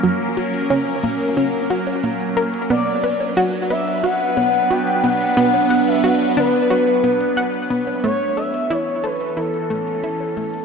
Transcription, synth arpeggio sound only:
\new Staff \with { instrumentName = "Synth arpeggio sound" } { \time 4/4 \key b \minor \tempo 4 = 90 fis8 fis'8 cis'8 ais8 cis'8 fis'8 ais8 ais'8 | b8 b'8 fis'8 b'8 fis'8 b8 fis'8 b8 | b8 fis''8 fis'8 d'8 fis'8 b8 fis''8 b8 | a8 a'8 e'8 a'8 e'8 a8 e'8 a8 | }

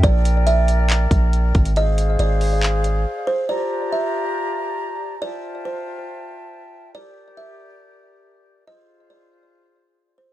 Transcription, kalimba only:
\new Staff \with { instrumentName = "Kalimba" } { \time 4/4 \key bes \lydian \tempo 4 = 139 d''4 e''2. | ees''4 d''4 r4. c''8 | d''4 e''2. | d''4 c''4 r2 |
d''4 e''2. | ees''4 d''4 r4. c''8 | }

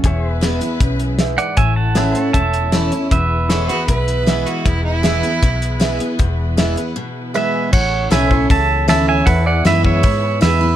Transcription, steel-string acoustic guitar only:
\new Staff \with { instrumentName = "Steel-string acoustic guitar" } { \time 4/4 \key a \major \tempo 4 = 156 << { r4 <e gis b e'>8 <b e'>8 r2 | r4 <e a cis' e'>8 <cis' e'>8 r4 <e a cis' e'>8 <cis' e'>8 | r4 <e gis b e'>8 <b e'>8 r4 <e gis b e'>4 | r4 <e gis b e'>8 <b e'>8 r4 <e gis b e'>8 <b e'>8 |
r4 <e gis b e'>8 <b e'>8 r4 <e gis b e'>4 | r4 <e a cis' e'>8 <cis' e'>8 r4 <e a cis' e'>4 | r4 <e gis b e'>4 r4 <e gis b e'>8 <b e'>8 | } \\ { e,2 fis,4 gis,4 | a,2 e,2 | e,2 b,2 | e,2 b,2 |
e,2 b,2 | a,2 e,2 | e,2 b,2 | } >> }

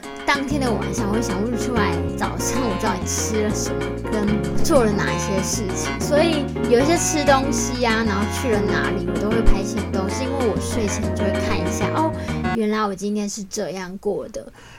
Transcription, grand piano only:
\new Staff \with { instrumentName = "Grand piano" } { \time 4/4 \key bes \minor \tempo 4 = 191 r2 <c' des' f' aes'>8. r16 <c' des' f' bes'>16 r16 <c' des' f' bes'>8~ | <c' des' f' bes'>8 r16 <c' des' f' aes'>8 r16 <c' des' f' aes'>4. r8 <c' des' f' bes'>8~ | <c' des' f' bes'>4 r4 <c' des' f' bes'>8. r16 <c' des' f' aes'>16 r16 <c' des' f' aes'>8~ | <c' des' f' aes'>8 r16 <c' des' f' bes'>8 r16 <c' des' f' aes'>4. r8 <c' des' f' aes'>8 |
r2 <bes des' f' ges'>8. r16 <bes des' f' ges'>16 r16 <bes des' f' ges'>8~ | <bes des' f' ges'>8 r16 <bes des' f' aes'>8 r16 <bes des' f' ges'>4. r8 <bes des' f' aes'>8 | r2 <aes c' des' f'>8. r16 <aes c' des' aes'>16 r16 <aes c' des' f'>8~ | <aes c' des' f'>8 r16 <aes c' des' f'>8 r16 <aes c' des' f'>4. r8 <aes c' des' f'>8 |
r2 <ges a c' ees'>8. r16 <ges a c' ees'>16 r16 <ges a c' ees'>8~ | <ges a c' ees'>8 r16 <ges a c' ees'>8 r16 <ges a c' ees'>4. r8 <ges a c' f'>8 | }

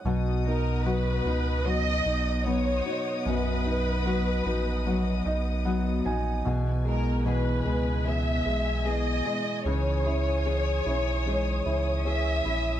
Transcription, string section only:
\new Staff \with { instrumentName = "String section" } { \time 4/4 \key b \major \tempo 4 = 75 << { <b dis'' dis'''>1~ | <b dis'' dis'''>1 | b1 | <cis'' dis'''>1 | } \\ { fis''1~ | fis''1 | gis''1~ | gis''1 | } >> }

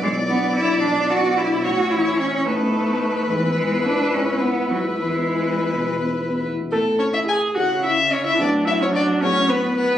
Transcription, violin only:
\new Staff \with { instrumentName = "Violin" } { \time 6/8 \key a \major \tempo 4. = 73 d''2. | cis''4. b'4.~ | b'2. | b'2~ b'8 r8 |
a'8 cis''16 e''16 gis''8 fis''8 e''8 cis''16 e''16 | d''8 e''16 cis''16 d''8 cis''8 b'8 b'8 | }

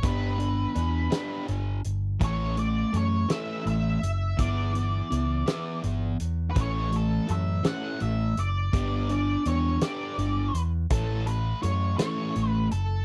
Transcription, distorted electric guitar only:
\new Staff \with { instrumentName = "Distorted electric guitar" } { \time 6/8 \key a \mixolydian \tempo 4. = 55 <b d' g'>8 <b d'>8 <b d'>8 <b d' g'>8 <b d'>8 r8 | <e a cis'>8 <e a>8 <e a>8 <e a cis'>8 <e a>8 r8 | <e b e'>8 <e b>8 <e b>8 <e b e'>8 <e b>8 r8 | <e a cis'>8 <e a>8 <e a>8 <e a cis'>8 <e a>8 r8 |
<b d' g'>8 <b d'>8 <b d'>8 <b d' g'>8 <b d'>8 r8 | <e a cis'>8 <e a>8 <e a>8 <e a cis'>8 <e a>8 r8 | }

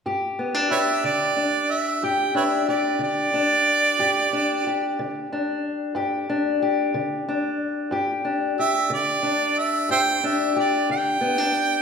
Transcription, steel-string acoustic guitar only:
\new Staff \with { instrumentName = "Steel-string acoustic guitar" } { \time 12/8 \key c \major \tempo 4. = 61 << { g'8 b16 d'16 g'4 d'4 g'8 d'8 g'4 d'4 | g'8 d'8 g'4 d'4 g'8 d'8 g'4 d'4 | g'8 d'8 g'4 d'4 g'8 d'8 g'4 b16 d'8. | } \\ { g,4 r8 d4 r8 g,4 r8 d4 r8 | g,4 r8 d4 r8 g,4 r8 d4 r8 | g,4 r8 d4 r8 g,4 r8 d4 r8 | } >> }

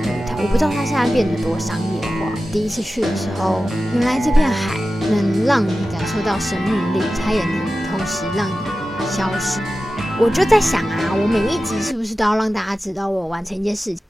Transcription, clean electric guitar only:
\new Staff \with { instrumentName = "Clean electric guitar" } { \time 6/8 \key a \dorian \tempo 4. = 60 b,8 g8 a,2 | a,8 a,8 r8 g,4 a,8 | b,8 g8 a,2 | <a, e a c' e'>4 <e a c' e'>8 <a, e a c' e'>8 <e a c' e'>4 |
<d a d' fis'>4 <d a d' fis'>8 <d a d' fis'>8 <d a d' fis'>4 | <a, e a c' e'>4 <e a c' e'>8 <a, e a c' e'>8 <e a c' e'>4 | }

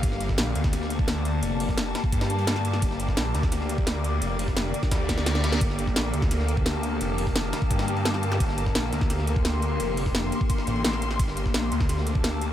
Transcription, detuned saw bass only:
\new Staff \with { instrumentName = "Detuned saw bass" } { \clef bass \time 4/4 \key g \minor \tempo 4 = 172 g,,4 bes,,8 d,2~ d,8 | f,,4. r8 g,2 | g,,4 bes,,8 d,2~ d,8 | f,,4. r8 d,2 |
g,,4 bes,,8 d,2~ d,8 | f,,4. r8 g,2 | g,,4 bes,,8 d,2~ d,8 | f,,4. r4 a,,8 a,,4 |
g,,4 bes,,8 d,2~ d,8 | }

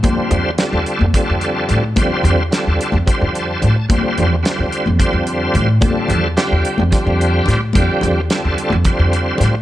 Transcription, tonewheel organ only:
\new Staff \with { instrumentName = "Tonewheel organ" } { \time 7/8 \key f \major \tempo 4 = 109 << { r2. r8 | r2 r8 a''4 | r2. r8 | r2. r8 |
r2. r8 | } \\ { <d g c' f' c''>4 <d g c' f' a'>4 <d g c' f' a'>4~ <d g c' f' a'>16 r16 | <d g c' f' c''>4 <d g c' f' a'>4 <d g c' f' c''>4~ <d g c' f' c''>16 r16 | <d g c' f' c''>4 <d g c' f' c''>4 <d g c' f' c''>4~ <d g c' f' c''>16 r16 | <d g c' f' a'>4 <d g c' f' g'>4 <d g c' f' g'>4~ <d g c' f' g'>16 r16 |
<d g c' f' g'>4 <d g c' f' a'>4 <d g c' f' c''>4~ <d g c' f' c''>16 r16 | } >> }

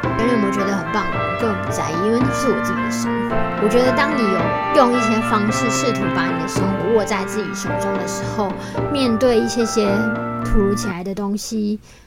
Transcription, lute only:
<<
  \new Staff \with { instrumentName = "Lute" } { \time 4/4 \key g \dorian \tempo 4 = 110 <c' e'>2 <d' bes'>2 | <bes d'>2 <a c' f'>2 | <bes d'>2 c'2 | r2 <bes d'>2 |
<d' g' bes'>2 <bes d' f'>2 | }
  \new Staff \with { instrumentName = "Lute" } { \clef bass \time 4/4 \key g \dorian c4 a,4 g,4 a,4 | bes,2 f4 a4 | g4 bes,4 c2 | g2.~ g8 r8 |
g,4 r4 bes,2 | }
>>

